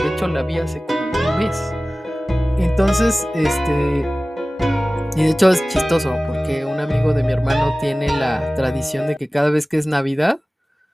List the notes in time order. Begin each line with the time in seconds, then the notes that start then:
Already playing: D#2 D#4 F#4 G#4 B4
0.00 F#4 C#5
0.30 D#4 F#4 B4
0.53 D#4 F#4 G#4 B4
0.88 D#4 F#4 B4
1.12 E1 D#4 E4 G#4 B4 E5
1.46 D#4 E4 B4
1.70 D#4 E4 G#4 B4
2.05 D#4 E4 B4
2.28 B1 D#4 E4 G#4 B4
2.63 D#4 E4 B4
2.85 D#4 E4 G#4 B4 D#5
3.19 D#4 E4 B4
3.44 C#2 C#4 F4 G#4 B4
3.78 C#4 F4 B4
4.02 C#4 F4 G#4 B4
4.37 C#4 F4 B4
4.59 G#1 C#4 F4 G#4 A#4 B4
4.93 C#4 F4 B4
5.17 C#4 F4 G#4 B4
5.51 B3 C#4 F4 G#4 B4
5.75 D#2 D#4 G4 A#4 D#5
6.09 D#4 G4 D#5
6.33 D#4 G4 A#4 D#5
6.66 D#4 G4 D#5
6.89 A#1 D#4 G4 A#4 D#5
7.24 D#4 G4 D#5
7.48 D#4 G4 A#4 D#5 A#5
7.82 D#4 G4 D#5
8.06 D#2 D#4 G4 A#4 D#5 G5
8.41 D#4 G4 D#5
8.64 D#4 G4 A#4 D#5
8.99 D#4 G4 D#5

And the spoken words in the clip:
De hecho, la vi hace como un mes. Entonces, este, y de hecho es chistoso porque un amigo de mi hermano tiene la tradición de que cada vez que es Navidad,